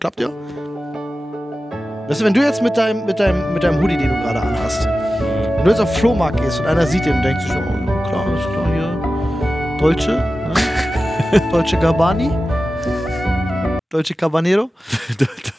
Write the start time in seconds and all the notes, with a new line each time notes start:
0.17 D3 A4 D5 F#5
0.56 A4 D5 F#5
0.75 D5 F#5
0.94 A4 D5 F#5
1.33 A4 D5 F#5
1.52 D5 F#5
1.71 A2 E4 A4 C#5 E5 A5
2.11 E4 A4 E5 A5
2.30 E4 A4 A5
2.48 E4 A4 C#5 E5 A5
2.86 E4 A4 E5 A5
3.06 E4 A4 A5
3.26 D3 A4 D5 F#5, bombo low
3.64 A3 D4 F#4 A4 D5 F#5, bombo low
3.83 D5 F#5, bombo low
4.03 A2 A4 D5 F#5, bombo low
4.41 A3 D4 F#4 A4 D5 E5 F#5, bombo rim, bombo low
4.61 D5 F#5, bombo low
4.80 A2 E4 A4 C#5 E5 A5, bombo low
5.18 A3 C#4 E4 A4 C#5 E5 A5, bombo low
5.38 E4 A4 A5, bombo low
5.58 E2 E4 A4 C#5 E5 A5, bombo low
5.95 A3 C#4 E4 A4 E5 A5, bombo rim, bombo low
6.14 E4 A4 A5, bombo low
6.33 B2 B4 D5 F#5, bombo low
6.71 B3 D4 F#4 B4 D5 F#5, bombo low
6.91 D5 F#5, bombo low
7.09 F#2 B4 D5 F#5, bombo low
7.48 B3 D4 F#4 B4 D5 F#5, bombo rim, bombo low
7.68 D5 F#5, bombo low
7.87 G2 G4 B4 D5 G5 B5, bombo low
8.26 B3 D4 G4 B4 D5 G5 B5, bombo low
8.44 B4 D5 B5
8.63 D3 G4 B4 D5 G5 B5, bombo low
9.01 B3 D4 G4 B4 D5 G5 B5, bombo rim, bombo low
9.22 B4 D5 B5, bombo low
9.40 D3 A4 D5 F#5, bombo low
9.79 A3 D4 F#4 A4 D5 F#5, bombo low
9.97 D5 E5 F#5, bombo low
10.17 A2 A4 D5 F#5, bombo low
10.55 A3 D4 F#4 A4 D5 F#5, bombo rim, bombo low
10.75 D5 F#5, bombo low
10.93 A2 E4 A4 C#5 E5 A5 A#5, bombo low
11.00 A5
11.32 A3 C#4 E4 A4 E5 A5, bombo low
11.52 E4 A4 A5, bombo low
11.72 E2 E4 A4 C#5 E5 A5, bombo low
12.09 A3 C#4 E4 A4 E5 A5, bombo rim, bombo low
12.28 E4 A4 A5, bombo low
12.48 B2 B4 D5 F#5, bombo low
12.85 B3 D4 F#4 B4 D5 F#5, bombo low
13.06 D5 F#5, bombo low
13.24 F#2 B4 D5 F#5, bombo low
13.45 F#5
13.50 E5
13.62 B3 D4 F#4 B4 D5 F#5, bombo rim, bombo low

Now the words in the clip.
klappt ja? Weißt du, wenn du jetzt mit deinem, mit deinem, mit deinem Hoodie, den du gerade anhast, Mhm. wenn du jetzt auf den Flohmarkt gehst und einer sieht den und denkt sich, oh ja, klar, ist klar hier, Dolce, ne? Dolce Gabbani, Dolce Cabanero,